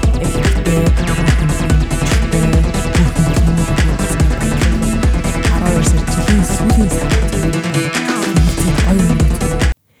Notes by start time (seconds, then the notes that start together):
Already playing: E3 E4 B4 E5 E6
0.03 E3 A3, kick, closed hi-hat
0.14 D1 B2 B3, closed hi-hat
0.24 D1 B2 D3, open hi-hat
0.34 D1 B2 D3, closed hi-hat
0.45 F3 G3, kick, clap, closed hi-hat
0.55 G1 B2 E3, closed hi-hat
0.66 G1 E3, open hi-hat
0.76 G1 B2, closed hi-hat
0.86 B2 D3, kick, closed hi-hat
0.97 E1 B2 F3, clap, closed hi-hat
1.07 E1 D3 E3, open hi-hat
1.18 E1 F3, closed hi-hat
1.28 B3, kick, clap, closed hi-hat
1.39 E1 F3, closed hi-hat
1.49 E1 F3, open hi-hat
1.59 E1 F3, closed hi-hat
1.70 E3 B3, kick, closed hi-hat, ride
1.80 E1 E3 B3, closed hi-hat
1.91 E1 D3 E3, open hi-hat
2.01 E1 D3 E3, closed hi-hat
2.11 F3 A3, kick, clap, closed hi-hat, ride
2.22 E1 E3, closed hi-hat
2.32 E1 A3, open hi-hat
2.43 E1 E3, closed hi-hat
2.53 E3 F3, kick, closed hi-hat, ride
2.64 E1 E3 F3, closed hi-hat
2.74 E1 G3 B3, open hi-hat
2.84 E1 E3, closed hi-hat
2.95 E3, kick, clap, closed hi-hat, ride
3.05 E1 B3, closed hi-hat
3.16 E1 D3, open hi-hat
3.26 E1 D3, closed hi-hat
3.36 F3 A3, kick, closed hi-hat, ride
3.47 D1 B2 E3, closed hi-hat
3.57 D1 B2, open hi-hat
3.68 D1 B2, closed hi-hat
3.78 F3 G3, kick, clap, closed hi-hat, ride
3.89 G1 B2 F3, closed hi-hat
3.99 G1 G3, open hi-hat
4.09 G1 B2 E3, closed hi-hat
4.20 B2 E3, kick, closed hi-hat, ride
4.30 E1 B2 B3, clap, closed hi-hat
4.41 E1 D3 A3, open hi-hat
4.51 E1 D3, closed hi-hat
4.61 F3, kick, clap, closed hi-hat, ride
4.72 E1 E3, closed hi-hat
4.82 E1, open hi-hat
4.93 E1, closed hi-hat
5.03 F3 B3, kick, closed hi-hat, ride
5.13 E1 E3 F3, closed hi-hat
5.24 E1 E3 G3, open hi-hat
5.34 E1 E3, closed hi-hat
5.45 E3 A3, kick, clap, closed hi-hat, ride
5.55 E1 E3 B3, closed hi-hat
5.66 E1 D3 A3, open hi-hat
5.76 E1 D3 E3, closed hi-hat
5.86 E3 F3, kick, closed hi-hat, ride
5.97 E1 E3, closed hi-hat
6.07 E1 B3, open hi-hat
6.18 E1, closed hi-hat
6.28 F3, kick, clap, closed hi-hat, ride
6.38 E1 F3, closed hi-hat
6.49 E1 G3, open hi-hat
6.59 E1 E3, closed hi-hat
6.70 E3 B3, kick, closed hi-hat, ride
6.80 D1 E3 B3, closed hi-hat
6.91 D1 D3 E3, open hi-hat
7.01 D1 D3 E3, closed hi-hat
7.11 F3 A3, kick, clap, closed hi-hat, ride
7.22 G1 E3, closed hi-hat
7.32 G1 G3, open hi-hat
7.43 G1 E3, closed hi-hat
7.53 E3 F3, closed hi-hat, ride
7.64 E3 F3, clap, closed hi-hat
7.74 D3 E3, open hi-hat
7.84 D3, closed hi-hat
7.95 B3, snare, clap, closed hi-hat, ride
8.05 snare, closed hi-hat
8.16 G3, open hi-hat
8.23 G3, snare, closed hi-hat
8.36 E3 B3, kick, closed hi-hat, crash, ride
8.47 E1 E3, closed hi-hat
8.57 E1 D3 E3, open hi-hat
8.68 E1 D3 E3, closed hi-hat
8.78 F3 A3, kick, clap, closed hi-hat, ride
8.88 E1 E3, closed hi-hat
8.99 E1 A3, open hi-hat
9.09 E1 E3 B3, closed hi-hat
9.20 E3 F3, kick, closed hi-hat, ride
9.30 E1 E3 F3, closed hi-hat
9.41 E1 G3 B3, open hi-hat
9.51 E1 E3, closed hi-hat
9.61 E3, kick, clap, closed hi-hat, ride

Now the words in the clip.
Яг хэрэгтэй хөөхөн тим хөвгчлөлтэй хөөхөн бэлгэнүүд өгөөд бас ингээ баярлуулвал 12 сар жилийн сүүлийн сараа цөмөр гоё гэгэлцээд гоё өнгөрөөцгөөе